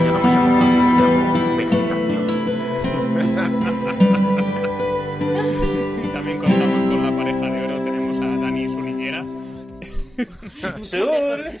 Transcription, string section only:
Already playing: E2 B2 G3
1.72 C3 A3 B4
4.02 G2 D3
6.47 C3 G3 E4

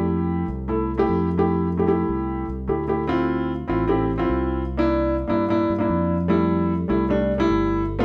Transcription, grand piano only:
Already playing: A3 E4 G4
0.68 A3 E4 A4
0.98 A3 E4 G4
1.38 A3 E4 G4
1.77 A3 E4 G4
1.87 A3 E4 G4
2.68 A3 E4 G4
2.88 A3 E4 G4
3.07 C4 E4 F4
3.68 C4 E4 F4
3.87 C4 E4 G4
4.18 C4 E4 F4
4.77 A#3 D4 E4
5.28 A#3 D4 E4
5.49 A#3 D4 E4
5.79 A#3 D4 E4
6.28 G3 A3 E4
6.88 G3 A3 E4
7.09 G3 A3 D4
7.38 G3 A3 E4
7.99 A3 B3 F4

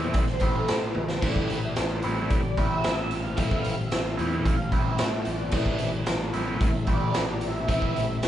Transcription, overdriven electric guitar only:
Already playing: E3 A3 C4 E4
0.42 E3 A3 C4 E4
1.22 E3 A3 C4 E4
2.04 E3 A3 C4 E4
2.58 E3 A3 C4 E4
3.37 E3 A3 C4 E4
4.18 E3 A3 C4 E4
4.72 E3 A3 C4 E4
5.52 E3 A3 C4 E4
6.34 E3 A3 C4 E4
6.88 E3 A3 C4 E4
7.68 E3 A3 C4 E4

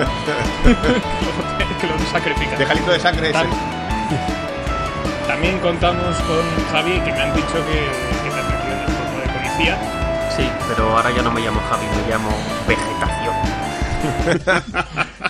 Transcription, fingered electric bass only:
0.07 A1
0.38 G1
0.57 E2
0.83 A2
1.04 E2
1.32 E2
1.41 D2
1.89 C#2
2.07 D2
2.37 D2
2.75 B1
2.94 A1
3.13 A1
3.41 G1
3.61 E2
3.90 A2
4.09 E2
4.38 E2
4.57 B1
4.67 E1
4.94 D2
5.13 E1
5.43 E1
5.81 B1
6.01 A1
6.20 A1
6.48 G1
6.68 A2
6.87 E2
7.15 G1
7.35 C#2
7.54 D2
7.73 C#2
8.02 C#2
8.22 D3
8.41 A1
8.68 G2
8.88 D2
9.07 A1
9.26 A1
9.56 G1
9.75 A2
9.93 E2
10.22 G1
10.41 G1
10.60 F1
10.79 E1
11.07 D2
11.27 E2
11.46 B1
11.75 A1
11.93 E1
12.11 G1
12.31 A1
12.60 G1
12.77 A2
12.96 E2
13.24 G1
13.44 A1
13.62 D2
13.81 C#2
14.10 C#2

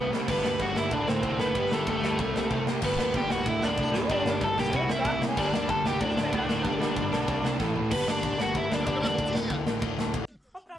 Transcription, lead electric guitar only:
0.30 B3 B4
0.61 F#4 F#5
0.77 E4 E5
0.93 D4 D5
1.08 C4 C5
1.40 B3 B4
1.73 A3 A4
1.89 A3 A4
2.85 B3 B4
3.16 G4 G5
3.31 F#4 F#5
3.48 E4 E5
3.64 D4 D5
4.11 D4 D5
4.44 A4 A5
4.59 G4 G5
4.75 F#4 F#5
4.92 E4 E5
5.38 D4 D5
5.69 A4 A5
5.86 G4 G5
6.00 D4 D5
7.92 B3 B4
8.08 D4 D5
8.41 F#4 F#5
8.57 E4 E5
8.72 D4 D5
9.03 D4 D5

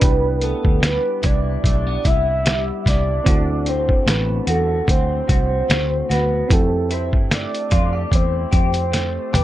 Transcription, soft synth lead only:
Already playing: B4
0.43 A4
0.85 B4
1.26 D5
1.66 D5
2.07 E5
2.88 D5
3.69 C5
4.09 B4
4.49 A4
4.90 C5
5.32 C5
6.12 B4
6.53 A4
6.93 C5
7.34 D5
8.15 C5
8.56 C5
9.36 B4

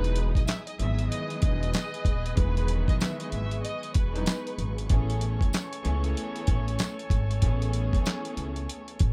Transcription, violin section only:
Already playing: B4
0.36 D#5
0.48 E5
0.67 D#5
0.80 E5
1.11 D#5
1.43 D#5
2.38 B4
2.88 D#5
3.01 E5
3.20 D#5
3.32 E5
3.63 D#5
3.96 B4

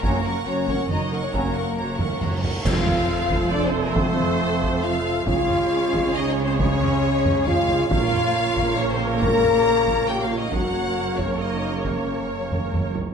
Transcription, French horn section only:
0.04 A#3
0.47 C#4
0.90 D#4
1.25 C#4
1.35 A#3
2.66 F4
3.53 D4
3.70 C4
3.83 A#3
3.97 C4
4.84 F4
5.27 F4
6.17 D#4
6.34 C#4
6.47 C4
6.60 C#4
7.46 F4
7.89 F4
8.79 C#4
8.95 C4
9.09 A#3
9.23 A#4
10.11 G4
10.27 F4
10.42 D#4
10.55 F#4
11.20 C#4
11.42 D#4
11.86 C#4

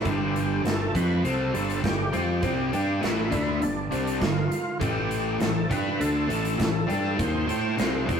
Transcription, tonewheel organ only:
0.07 G4
0.65 A4
0.95 B4
1.26 A4
1.84 G4
2.43 G4
3.02 E4
3.63 D4
4.23 F4
4.82 G4
5.41 A4
5.71 B4
6.01 A4
6.61 A4
7.20 C5
7.80 C5

